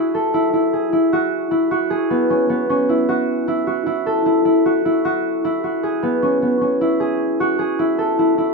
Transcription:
0.00 0.33 E4 medium
0.00 1.12 F#4 medium
0.00 0.20 G#4 medium
0.14 0.79 A4 medium
0.34 0.53 E4 medium
0.53 0.92 E4 medium
0.73 1.90 G#4 medium
0.93 1.51 E4 medium
1.13 1.71 F#4 medium
1.51 2.89 E4 medium
1.71 3.08 F#4 medium
1.90 4.12 G#4 medium
2.10 2.49 B3 medium
2.30 2.69 C#4 medium
2.49 5.60 B3 medium
2.69 5.59 C#4 medium
2.89 3.47 E4 medium
3.09 3.66 F#4 medium
3.48 3.86 E4 medium
3.67 4.65 F#4 medium
3.86 4.25 E4 medium
4.06 5.89 A4 medium
4.26 4.45 E4 medium
4.45 4.85 E4 medium
4.65 5.04 F#4 medium
4.85 5.44 E4 medium
5.05 5.63 F#4 medium
5.44 6.81 E4 medium
5.64 7.40 F#4 medium
5.83 7.00 G#4 medium
6.03 6.42 B3 medium
6.22 6.61 C#4 medium
6.42 8.54 B3 medium
6.61 8.54 C#4 medium
6.81 7.79 E4 medium
7.00 7.58 G#4 medium
7.40 8.54 F#4 medium
7.59 8.04 G#4 medium
7.79 8.18 E4 medium
7.98 8.54 A4 medium
8.19 8.37 E4 medium
8.38 8.54 E4 medium

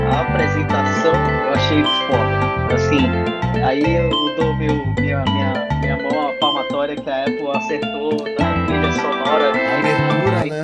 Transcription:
0.00 0.18 C2 medium
0.00 0.11 C4 medium
0.11 0.66 G3 medium
0.11 0.37 C4 medium
0.11 0.67 D4 medium
0.11 0.66 G4 medium
0.11 low agogo medium
0.16 0.68 B3 medium
0.28 0.39 D2 medium
0.39 0.64 G1 medium
0.39 0.65 B3 medium
0.39 0.56 B4 medium
0.68 0.92 G2 medium
0.68 1.51 A3 medium
0.68 0.95 A3 medium
0.68 1.56 D4 medium
0.68 1.51 A4 medium
0.68 low agogo medium
0.72 1.53 C3 medium
0.72 1.53 C4 medium
0.86 0.98 B4 medium
0.96 1.23 A3 medium
1.00 muted clean electric guitar stroke medium
1.13 1.35 D2 medium
1.13 low agogo medium
1.25 1.51 G3 medium
1.25 1.42 B4 medium
1.44 1.55 B4 medium
1.53 1.78 G1 medium
1.53 2.09 G3 medium
1.53 1.80 C4 medium
1.53 2.12 E4 medium
1.53 2.09 G4 medium
1.53 low agogo medium
1.57 2.13 C3 medium
1.57 2.13 C4 medium
1.57 1.70 C5 medium
1.73 1.84 G4 medium
1.84 2.10 E4 medium
1.84 1.99 C6 medium
2.01 2.12 C5 medium
2.11 2.46 G1 medium
2.11 2.65 G3 medium
2.11 2.37 C4 medium
2.11 2.67 C4 medium
2.11 2.70 E4 medium
2.11 2.65 G4 medium
2.11 low agogo medium
2.41 2.67 C4 medium
2.41 low agogo medium
2.56 2.67 E1 medium
2.68 2.92 F1 medium
2.68 2.98 A3 medium
2.68 2.95 B3 medium
2.68 3.00 C4 medium
2.68 3.01 F4 medium
2.68 2.98 A4 medium
2.68 2.84 A4 medium
2.98 3.21 F2 medium
2.98 3.56 F3 medium
2.98 3.23 A3 medium
2.98 3.57 A3 medium
2.98 3.56 C4 medium
2.98 3.56 F4 medium
2.98 3.13 A5 medium
2.98 low agogo medium
3.13 3.26 A4 medium
3.26 3.52 A3 medium
3.26 3.41 F5 medium
3.42 3.64 B1 medium
3.42 low agogo medium
3.54 3.80 A3 medium
3.54 3.69 A4 medium
3.71 3.83 A4 medium
3.81 4.07 D4 medium
3.81 3.98 C5 medium
3.81 low agogo medium
3.86 4.07 C2 medium
3.99 4.11 C5 medium
4.11 4.37 E4 medium
4.11 4.26 C6 medium
4.27 4.40 C5 medium
4.40 4.75 C2 medium
4.40 4.66 C4 medium
4.40 low agogo medium
4.69 4.94 C4 medium
4.69 low agogo medium
4.84 4.95 G#1 medium
4.97 5.20 G1 medium
4.97 5.23 B3 medium
4.97 5.12 B4 medium
5.26 5.48 G2 medium
5.26 5.52 A3 medium
5.26 5.40 B5 medium
5.26 low agogo medium
5.42 5.54 B4 medium
5.55 5.80 A3 medium
5.55 5.69 D5 medium
5.70 5.92 D2 medium
5.70 low agogo medium
5.82 6.08 A3 medium
5.82 5.97 B4 medium
6.00 6.11 B4 medium
6.10 6.36 C4 medium
6.10 6.26 C5 medium
6.28 6.40 C5 medium
6.41 6.66 E4 medium
6.41 6.55 C6 medium
6.56 6.68 C5 medium
6.70 6.95 C4 medium
6.97 7.22 C4 medium
7.26 7.51 B3 medium
7.26 7.40 A4 medium
7.54 7.79 A3 medium
7.54 7.68 A5 medium
7.69 7.82 A4 medium
7.82 8.08 A3 medium
7.82 7.96 F5 medium
8.11 8.36 A3 medium
8.11 muted clean electric guitar stroke medium
8.26 8.38 A4 medium
8.38 8.52 F2 medium
8.38 8.67 E3 medium
8.38 8.67 A3 medium
8.38 8.64 D4 medium
8.38 8.67 E4 medium
8.38 8.53 E5 medium
8.38 low agogo medium
8.43 8.68 C4 medium
8.55 8.66 F2 medium
8.55 8.68 E5 medium
8.68 8.90 E2 medium
8.68 9.22 G3 medium
8.68 9.22 B3 medium
8.68 8.93 E4 medium
8.68 9.27 E4 medium
8.68 9.22 G4 medium
8.84 8.96 D6 medium
8.95 9.21 C4 medium
8.95 low agogo medium
9.12 9.24 D6 medium
9.25 9.54 A3 medium
9.25 9.50 C4 medium
9.25 9.54 C4 medium
9.25 9.54 F4 medium
9.25 9.54 A4 medium
9.25 9.39 D6 medium
9.25 low agogo medium
9.40 9.52 D6 medium
9.53 9.79 B3 medium
9.53 9.80 C4 loud
9.53 9.83 E4 medium
9.53 9.82 A4 medium
9.53 9.80 C5 loud
9.53 9.67 E5 medium
9.69 9.81 E5 medium
9.81 10.36 E3 medium
9.81 10.07 A3 medium
9.81 10.34 C4 medium
9.81 10.36 E4 medium
9.81 10.40 A4 medium
9.81 10.34 C5 loud
9.81 low agogo medium
9.98 10.20 D3 medium
10.10 10.35 A3 medium
10.10 10.23 D6 medium
10.25 10.42 A2 medium
10.25 low agogo medium
10.37 10.42 A3 medium
10.37 10.42 E4 medium
10.37 10.42 A4 medium

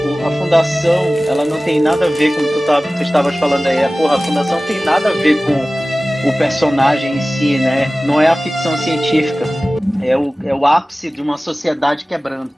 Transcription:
0.00 0.14 C2 medium
0.00 0.19 C3 medium
0.00 0.27 C4 medium
0.00 0.27 G4 medium
0.00 0.85 A4 medium
0.00 0.16 D5 medium
0.20 0.47 D2 medium
0.20 2.84 D3 medium
0.20 1.48 E5 medium
0.53 1.84 E4 soft
0.71 1.10 D2 medium
0.86 1.52 A4 medium
1.19 1.61 E2 medium
1.19 2.91 D4 soft
1.52 2.17 A4 medium
1.52 1.67 E5 medium
1.85 2.39 D2 medium
1.85 2.50 E4 medium
1.85 2.86 D5 medium
2.18 3.20 A4 medium
2.51 2.91 E4 soft
2.84 3.82 F2 medium
2.84 5.48 F3 medium
2.84 3.16 E5 medium
3.17 4.48 G4 soft
3.17 3.78 F5 medium
3.49 4.14 A4 medium
3.77 3.85 A5 medium
3.82 4.09 A2 medium
3.82 6.46 C4 soft
3.82 4.51 G5 loud
4.15 4.43 F3 medium
4.15 4.80 A4 medium
4.48 4.76 F2 medium
4.48 4.67 F4 soft
4.48 5.50 D5 medium
4.67 5.13 G4 soft
4.81 5.08 F2 medium
4.81 5.55 A4 medium
5.14 5.42 B1 medium
5.14 5.80 G4 soft
5.47 5.75 C2 medium
5.47 7.77 C3 medium
5.47 6.79 E5 loud
5.47 cajon bass medium
5.80 7.11 E4 soft
5.99 6.38 C2 medium
6.13 6.79 C5 medium
6.46 6.89 E2 medium
6.46 9.10 C4 medium
6.79 7.45 C5 medium
6.79 7.11 E5 medium
6.79 cajon bass medium
7.12 7.67 C2 medium
7.12 7.86 E4 medium
7.12 8.14 E5 loud
7.46 8.78 C5 medium
7.79 8.33 C2 medium
7.79 8.10 C3 medium
7.79 cajon bass medium
8.11 9.79 C3 medium
8.11 9.44 F5 loud
8.45 9.76 F4 soft
8.78 9.44 A4 medium
9.11 9.38 F2 medium
9.11 9.79 C4 medium
9.44 9.71 C3 medium
9.44 9.79 A4 medium
9.44 9.59 F5 medium
9.44 cajon bass medium

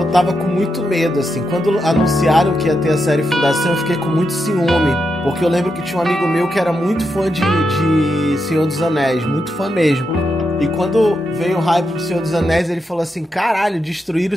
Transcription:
0.00 1.92 E2 loud
0.00 0.59 E3 medium
0.00 1.90 E3 medium
0.00 0.80 G#3 medium
0.00 1.91 B3 medium
0.00 0.37 D4 medium
0.00 1.92 F#4 medium
0.00 1.93 G#4 medium
0.00 1.94 D5 medium
0.14 1.50 F#4 medium
0.37 1.03 D4 medium
0.59 1.94 E3 medium
0.81 1.26 G#3 medium
1.03 1.72 D4 medium
1.27 2.04 G#3 medium
1.50 2.85 F#4 medium
1.73 2.40 D4 medium
1.92 4.62 D3 medium
1.92 3.32 D3 medium
1.92 4.63 A3 medium
1.96 4.64 D2 loud
1.96 4.64 E4 medium
1.96 4.65 F#4 medium
2.00 4.66 C#5 medium
2.16 2.62 F#3 medium
2.40 3.08 C#4 medium
2.63 3.54 F#3 medium
2.86 4.21 E4 medium
3.09 3.76 C#4 medium
3.32 4.67 D3 medium
3.32 4.67 B4 loud
3.54 3.99 F#3 medium
3.77 4.44 C#4 medium
3.99 4.91 F#3 medium
4.21 4.68 E4 medium
4.46 4.77 C#4 medium
4.64 7.35 E3 soft
4.64 6.03 E3 medium
4.64 7.36 B3 medium
4.64 5.14 F#4 medium
4.68 6.92 E2 loud
4.68 7.35 G3 medium
4.68 6.09 B4 medium
4.68 7.37 F#5 soft
4.73 7.39 D5 medium
4.91 5.36 G3 soft
5.14 5.81 F#4 medium
5.36 6.27 G3 medium
5.60 6.95 D4 soft
5.81 6.04 F#4 medium
6.04 7.49 E3 medium
6.04 6.49 F#4 medium
6.04 7.46 G4 medium
6.27 6.72 G3 soft
6.49 7.17 F#4 medium
6.73 7.39 G3 soft
6.95 7.37 D2 medium
6.95 7.62 D4 medium
7.17 8.30 F#4 medium
7.37 10.07 G3 medium
7.37 8.76 G3 medium
7.37 10.08 D4 soft
7.37 7.84 A4 medium
7.41 8.73 G2 loud
7.41 10.10 F#4 medium
7.41 9.19 A4 medium
7.41 10.11 A4 soft
7.41 10.12 B4 medium
7.62 8.07 B3 medium
7.85 8.53 A4 soft
8.07 8.99 B3 soft
8.31 9.69 F#4 soft
8.54 8.76 A4 medium
8.76 8.94 A2 soft
8.76 10.37 G3 medium
8.76 9.21 A4 medium
9.00 9.46 B3 medium
9.23 10.10 A2 medium
9.23 9.89 A4 medium
9.46 11.03 B3 medium
9.69 10.14 F#4 medium
9.91 10.22 A4 medium
10.08 12.59 E3 medium
10.08 12.59 E4 medium
10.13 12.37 E2 medium
10.13 11.48 E3 medium
10.13 12.59 G3 medium
10.13 12.59 F#4 medium
10.13 10.58 F#4 medium
10.17 12.59 D5 medium
10.37 10.81 G3 medium
10.59 11.25 F#4 medium
10.81 11.71 G3 medium
11.03 12.40 D4 medium
11.26 11.47 F#4 medium
11.48 12.59 E3 medium
11.48 11.94 F#4 medium
11.72 12.17 G3 medium
11.95 12.59 F#4 medium
12.18 12.59 G3 medium
12.41 12.59 E2 medium
12.41 12.59 D4 medium

